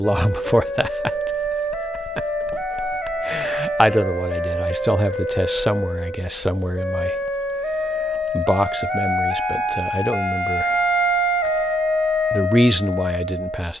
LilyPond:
\new Staff \with { instrumentName = "Clarinet" } { \time 4/4 \key d \major \tempo 4 = 71 b'8 cis''8 d''4 e''8 d''8 fis''8 e''8 | d''8 c''8 d''8 c''8 b'4. r8 | \key dis \minor cis''4 dis''4 eis''8 fis''8 gis''4 | eis''4. dis''2 r8 | }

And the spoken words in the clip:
long before that." I don't know what I did. I still have the test somewhere, I guess, somewhere in my box of memories, but uh, I don't remember the reason why I didn't pass